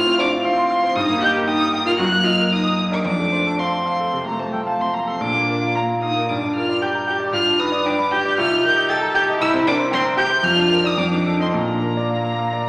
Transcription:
0.00 0.97 A2 medium
0.00 0.06 C4 medium
0.00 0.18 F4 loud
0.00 0.32 F4 medium
0.00 0.18 C5 medium
0.00 0.45 F5 medium
0.00 0.57 C6 medium
0.00 0.19 F6 loud
0.06 0.27 C4 medium
0.18 0.26 D4 loud
0.18 0.39 C5 medium
0.18 0.28 D6 loud
0.32 0.52 F4 medium
0.44 0.94 C4 medium
0.44 0.65 F5 medium
0.44 0.98 C6 loud
0.57 0.78 C6 medium
0.70 0.90 F5 medium
0.83 0.96 C5 medium
0.96 1.95 G2 medium
0.96 1.21 D#4 loud
0.96 1.21 D#6 loud
1.09 1.29 A#3 medium
1.21 1.46 G4 loud
1.21 1.42 D#5 medium
1.21 1.29 G6 loud
1.35 1.55 A#4 medium
1.47 1.84 D#4 loud
1.47 1.67 G5 medium
1.47 1.84 D#6 loud
1.60 1.80 D#6 medium
1.73 1.93 G5 medium
1.85 1.97 F4 loud
1.85 1.98 A#4 medium
1.85 1.91 F6 loud
1.97 3.02 F#2 medium
1.97 2.05 F#4 loud
1.97 2.26 F#6 loud
2.11 2.32 A#3 medium
2.23 2.31 F4 medium
2.23 2.45 D#5 medium
2.23 2.51 F6 loud
2.38 2.59 A#4 medium
2.50 2.90 D#4 medium
2.50 2.72 D#5 medium
2.50 2.91 D#6 loud
2.65 2.86 D#6 medium
2.78 2.99 D#5 medium
2.90 2.96 D4 medium
2.90 3.05 A#4 medium
2.90 2.98 D6 loud
3.04 4.09 F2 medium
3.04 3.60 D4 medium
3.04 3.61 D6 loud
3.19 3.40 A3 soft
3.32 3.53 C5 medium
3.46 3.67 A4 medium
3.59 4.27 C4 medium
3.59 3.80 F5 soft
3.59 4.26 C6 medium
3.73 3.94 C6 medium
3.86 4.07 F5 medium
4.00 4.21 A4 medium
4.13 4.34 C3 soft
4.25 4.47 A3 medium
4.25 4.37 A#3 medium
4.25 4.41 A#5 medium
4.38 4.44 A3 medium
4.38 4.61 C5 medium
4.38 4.52 A5 medium
4.52 4.64 G3 medium
4.52 4.75 A4 soft
4.52 4.65 G5 medium
4.64 4.70 A3 medium
4.64 4.88 F5 medium
4.64 4.82 A5 medium
4.79 4.92 C4 medium
4.79 5.02 C6 soft
4.79 4.96 C6 medium
4.92 4.98 A#3 medium
4.92 5.16 F5 soft
4.92 5.10 A#5 medium
5.07 5.21 C4 medium
5.07 5.21 A4 medium
5.07 5.23 C6 medium
5.20 6.26 A#2 medium
5.20 5.76 D4 medium
5.20 5.75 D6 loud
5.34 5.56 A#3 medium
5.48 5.70 A#4 medium
5.62 5.84 F4 medium
5.75 6.02 A#3 medium
5.75 5.97 F5 medium
5.75 5.84 A#5 medium
5.89 6.11 A#5 medium
6.02 6.29 D#4 medium
6.02 6.24 F5 medium
6.02 6.31 D#6 medium
6.16 6.30 A#4 medium
6.29 7.31 G2 medium
6.29 6.56 D4 medium
6.29 6.55 D6 medium
6.43 6.64 D4 soft
6.56 6.81 F4 medium
6.56 6.77 A#4 medium
6.56 6.83 F6 loud
6.69 6.90 D5 medium
6.82 6.90 G4 medium
6.82 7.03 G5 medium
6.82 7.07 G6 medium
6.95 7.15 A#5 medium
7.07 7.35 G4 medium
7.07 7.28 G5 medium
7.07 7.15 G6 medium
7.20 7.33 D5 medium
7.33 8.34 G2 medium
7.33 7.59 F4 loud
7.33 7.61 F6 loud
7.46 7.67 D4 medium
7.59 7.68 D#4 medium
7.59 7.80 B4 medium
7.59 7.87 D#6 loud
7.72 7.93 D5 medium
7.86 7.94 D4 loud
7.86 8.07 G5 medium
7.86 8.13 D6 loud
7.99 8.19 B5 medium
8.11 8.39 G4 loud
8.11 8.33 G5 medium
8.11 8.37 G6 loud
8.25 8.38 D5 medium
8.38 9.38 C2 medium
8.38 8.66 F4 loud
8.38 8.63 F6 loud
8.51 8.72 D#4 medium
8.64 8.91 G4 loud
8.64 8.85 A#4 medium
8.64 8.89 G6 loud
8.76 8.97 D#5 medium
8.89 9.16 A4 loud
8.89 9.10 G5 medium
8.89 8.98 A6 loud
9.02 9.23 A#5 medium
9.14 9.40 G4 loud
9.14 9.36 G5 medium
9.14 9.23 G6 loud
9.28 9.41 D#5 medium
9.41 10.41 C2 medium
9.41 9.66 E4 loud
9.41 9.49 E6 loud
9.54 9.74 C4 medium
9.67 9.75 D4 loud
9.67 9.87 A#4 medium
9.67 9.75 D6 loud
9.79 9.99 C5 medium
9.91 10.17 C4 loud
9.91 10.12 G5 medium
9.91 10.01 C6 loud
10.04 10.25 A#5 medium
10.17 10.25 G4 loud
10.17 10.38 G5 medium
10.17 10.45 G6 loud
10.30 10.44 C5 medium
10.43 10.96 F2 medium
10.43 10.82 F4 loud
10.43 10.88 F6 loud
10.56 10.79 D4 medium
10.70 10.93 A#4 medium
10.82 10.97 D#4 medium
10.82 10.98 D5 medium
10.82 11.00 D#6 loud
10.97 11.52 F2 medium
10.97 11.41 D4 loud
10.97 11.40 D6 loud
11.12 11.35 D#4 medium
11.26 11.49 A4 medium
11.40 11.55 C4 medium
11.40 11.54 D#5 medium
11.40 11.47 C6 medium
11.54 12.64 A#2 medium
11.54 12.69 A#3 medium
11.54 12.69 A#5 medium
11.68 11.91 D4 medium
11.82 12.05 A#4 medium
11.97 12.20 D5 medium
12.10 12.33 F5 soft
12.24 12.48 A#5 medium
12.39 12.62 F5 medium
12.53 12.69 D5 medium

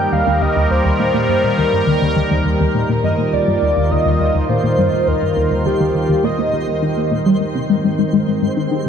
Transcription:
0.00 8.88 D#3 medium
0.00 7.41 G3 medium
0.00 8.88 A#3 medium
0.00 2.88 G4 medium
0.00 7.41 A#4 medium
0.00 8.88 C5 medium
0.00 0.14 G5 loud
0.12 0.22 D#2 loud
0.12 0.43 F5 loud
0.27 0.40 D#2 loud
0.42 0.48 D#2 loud
0.42 0.72 D#5 loud
0.56 0.66 D#2 loud
0.71 0.81 D#2 medium
0.71 1.58 C5 loud
0.85 0.91 D#2 medium
1.00 1.10 A#2 loud
1.14 1.28 A#2 loud
1.29 1.39 G2 loud
1.43 1.53 A#2 medium
1.58 1.64 D#2 medium
1.58 2.12 A#4 medium
1.73 1.83 G2 medium
1.87 1.97 D#2 loud
2.02 2.15 D#2 loud
2.16 2.22 D#2 loud
2.31 2.41 D#2 loud
2.46 2.55 D#2 medium
2.60 2.66 D#2 loud
2.70 7.41 F4 medium
2.75 2.85 A#2 loud
2.89 3.03 A#2 loud
3.04 3.14 G2 loud
3.04 3.35 D#5 loud
3.18 3.28 A#2 medium
3.33 3.39 D#2 medium
3.33 3.93 D5 loud
3.47 3.57 G2 medium
3.62 3.72 D#2 loud
3.77 3.90 D#2 loud
3.91 3.97 D#2 loud
3.91 4.49 D#5 loud
4.06 4.16 D#2 loud
4.20 4.30 D#2 medium
4.35 4.41 D#2 loud
4.49 4.59 A#2 loud
4.49 5.09 C5 loud
4.64 4.78 A#2 loud
4.78 4.88 G2 loud
4.93 5.03 A#2 medium
5.08 5.14 D#2 medium
5.08 5.68 A#4 loud
5.22 5.32 G2 medium
5.37 5.47 D#2 loud
5.51 5.65 D#2 loud
5.66 5.72 D#2 loud
5.66 6.26 G4 medium
5.80 5.90 D#2 loud
5.95 6.05 D#2 medium
6.09 6.15 D#2 loud
6.24 6.34 A#2 loud
6.24 7.12 D#5 medium
6.39 6.53 A#2 loud
6.53 6.63 D#2 medium
6.68 6.78 D#2 medium
6.82 6.92 D#3 medium
6.97 7.11 A#3 medium
7.11 7.21 A#2 medium
7.26 7.36 G3 loud
7.40 7.47 G#2 medium
7.55 7.65 C3 medium
7.60 8.88 C4 medium
7.70 7.80 G#2 loud
7.80 8.88 G#3 medium
7.84 7.98 G#2 loud
7.99 8.05 G#2 loud
8.13 8.23 G#2 loud
8.28 8.38 G#2 medium
8.39 8.48 G#2 loud
8.39 8.88 C5 medium
8.57 8.67 D#3 loud
8.57 8.88 G4 medium
8.72 8.85 D#3 loud

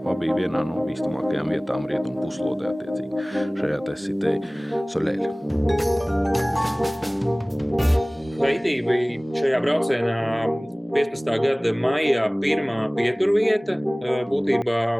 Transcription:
0.00 0.28 C2 medium
0.00 0.13 C4 medium
0.05 0.14 D#4 medium
0.27 0.53 G2 medium
0.27 0.37 C4 medium
0.27 0.38 D#4 medium
0.52 0.61 C4 medium
0.52 0.62 D#4 medium
0.73 1.01 C2 loud
0.73 0.84 C4 medium
0.73 0.83 D#4 medium
0.97 1.09 C4 medium
0.97 1.07 D#4 medium
1.20 1.59 G2 loud
1.20 1.31 C4 medium
1.20 1.30 D#4 medium
1.45 1.56 C4 medium
1.45 1.54 D#4 medium
1.67 1.76 C4 medium
1.67 1.78 D#4 medium
1.89 2.38 C2 medium
1.89 1.99 C4 medium
1.89 2.01 D#4 medium
2.15 2.24 C4 medium
2.15 2.24 D#4 medium
2.37 2.63 G2 medium
2.37 2.47 C4 medium
2.37 2.47 D#4 medium
2.62 2.71 C4 medium
2.62 2.72 D#4 medium
2.85 3.11 C2 medium
2.85 2.96 C4 soft
2.85 2.95 D#4 medium
3.11 3.20 C4 soft
3.11 3.19 D#4 medium
3.31 3.69 G2 loud
3.31 3.43 C4 medium
3.31 3.42 D#4 medium
3.57 3.65 C4 soft
3.57 3.66 D#4 medium
3.77 3.86 C4 medium
3.77 3.88 D#4 soft
3.98 4.48 G2 medium
4.23 4.32 A#3 medium
4.23 4.35 G4 medium
4.47 4.72 D2 medium
4.70 4.79 A#3 medium
4.70 4.82 G4 medium
4.94 5.20 G2 loud
5.18 5.27 A#3 medium
5.18 5.29 G4 medium
5.41 5.78 D2 loud
5.63 5.72 A#3 medium
5.63 5.73 G4 medium
5.84 5.93 A#3 medium
5.84 5.95 G4 medium
6.08 6.56 G2 loud
6.31 6.40 A#3 medium
6.31 6.41 G4 medium
6.55 6.80 D2 medium
6.78 6.87 A#3 medium
6.78 6.88 G4 medium
7.01 7.27 G2 loud
7.24 7.34 A#3 medium
7.24 7.33 G4 medium
7.47 7.84 D2 loud
7.71 7.79 A#3 medium
7.71 7.80 G4 medium
7.93 8.02 A#3 medium
7.93 8.02 G4 medium
8.14 8.62 D#2 loud
8.39 8.47 A#3 medium
8.39 8.48 G4 medium
8.61 8.86 A#1 medium
8.84 8.93 A#3 medium
8.84 8.94 G4 medium
9.08 9.33 D#2 loud
9.32 9.41 A#3 medium
9.32 9.40 G4 medium
9.54 9.90 A#1 loud
9.77 9.85 A#3 medium
9.77 9.87 G4 medium
9.98 10.07 A#3 medium
9.98 10.09 G4 medium
10.20 10.67 D#2 loud
10.44 10.52 A#3 medium
10.44 10.55 G4 medium
10.66 10.91 A#1 medium
10.90 10.99 A#3 medium
10.90 10.99 G4 medium
11.12 11.37 D#2 medium
11.37 11.45 A#3 medium
11.37 11.46 G4 medium
11.58 11.95 A#1 medium
11.81 11.90 A#3 soft
11.81 11.90 G4 medium
12.03 12.12 A#3 medium
12.03 12.11 G4 medium
12.24 12.72 G2 medium
12.48 12.57 A#3 medium
12.48 12.57 G4 medium
12.70 12.96 D2 medium
12.95 13.03 A#3 medium
12.95 13.03 G4 medium
13.15 13.41 G2 medium
13.40 13.49 A#3 medium
13.40 13.50 G4 medium
13.62 13.98 D2 medium
13.84 13.94 A#3 medium
13.84 13.93 G4 medium
14.06 14.15 A#3 medium
14.06 14.15 G4 medium
14.26 14.62 G2 loud
14.51 14.60 A#3 medium
14.51 14.60 G4 medium

